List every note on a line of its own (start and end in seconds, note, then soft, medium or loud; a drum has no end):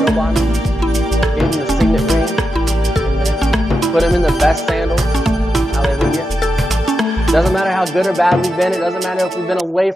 0.00 7.57 A#3 medium
0.00 4.37 G4 medium
0.00 7.58 G4 medium
0.00 2.95 A#4 medium
0.00 7.57 D5 medium
0.00 7.58 G5 medium
0.07 0.35 A3 loud
0.07 kick loud
0.07 cross-stick medium
0.07 shaker soft
0.24 0.58 A1 medium
0.36 0.46 E4 medium
0.36 cajon bass medium
0.36 cajon slap medium
0.36 shaker medium
0.54 shaker soft
0.65 1.02 A1 loud
0.65 kick loud
0.65 shaker soft
0.82 1.21 E4 medium
0.95 shaker medium
1.10 1.45 A1 loud
1.10 shaker soft
1.23 1.39 A4 medium
1.23 kick loud
1.23 cross-stick medium
1.23 shaker soft
1.40 low conga medium
1.52 shaker medium
1.69 2.03 E1 medium
1.69 1.80 C#4 medium
1.69 shaker soft
1.80 2.08 A3 loud
1.80 kick loud
1.80 shaker soft
1.97 cajon bass medium
1.97 cajon slap soft
2.08 2.20 A1 medium
2.08 2.19 E4 medium
2.08 cajon slap medium
2.08 shaker medium
2.27 shaker soft
2.38 kick loud
2.38 cross-stick medium
2.38 shaker soft
2.55 2.89 A1 medium
2.55 2.94 E4 medium
2.67 cajon slap medium
2.67 shaker medium
2.85 shaker soft
2.95 3.32 A1 loud
2.95 3.12 A4 medium
2.95 kick loud
2.95 shaker soft
3.20 9.60 A4 medium
3.26 shaker medium
3.41 3.76 A1 loud
3.41 3.52 C#4 medium
3.41 shaker soft
3.53 3.81 A3 loud
3.53 kick loud
3.53 cross-stick loud
3.53 shaker soft
3.70 low conga medium
3.82 3.92 E4 medium
3.82 cajon slap medium
3.82 shaker medium
3.99 4.33 E1 medium
3.99 shaker soft
4.11 kick loud
4.11 shaker soft
4.25 4.67 E4 medium
4.25 9.44 A5 medium
4.25 cajon bass medium
4.39 4.51 A1 medium
4.39 cajon slap medium
4.39 shaker medium
4.58 shaker soft
4.68 4.85 A4 medium
4.68 kick loud
4.68 cross-stick loud
4.68 shaker soft
4.85 5.20 A1 medium
4.98 cajon bass loud
4.98 cajon slap medium
4.98 shaker medium
5.14 5.25 C#4 medium
5.14 shaker soft
5.26 5.63 A1 loud
5.26 5.54 A3 loud
5.26 kick loud
5.26 shaker soft
5.55 5.65 E4 medium
5.55 cajon bass medium
5.55 cajon slap medium
5.55 shaker medium
5.72 6.06 A1 loud
5.72 shaker soft
5.84 kick loud
5.84 cross-stick medium
5.84 shaker soft
6.01 6.40 E4 medium
6.01 low conga medium
6.14 shaker medium
6.29 6.64 E1 medium
6.29 shaker soft
6.42 6.58 A4 medium
6.42 shaker soft
6.58 cajon bass medium
6.58 cajon slap soft
6.69 6.81 A1 medium
6.69 cajon slap medium
6.69 shaker medium
6.88 6.99 C#4 medium
6.88 shaker soft
6.99 7.27 A3 loud
6.99 cross-stick loud
6.99 shaker soft
7.16 7.51 A1 loud
7.28 7.38 E4 medium
7.28 cajon slap medium
7.28 shaker medium
7.45 cajon bass medium
7.45 shaker soft
7.56 9.60 E4 medium
7.56 9.60 E6 medium
7.56 shaker soft
7.84 9.60 E5 medium
7.84 shaker medium
8.04 shaker soft
8.15 9.60 C#5 medium
8.15 shaker soft
8.32 low conga medium
8.44 shaker medium
8.61 shaker soft
8.73 shaker soft
9.02 shaker medium
9.19 shaker soft
9.31 shaker soft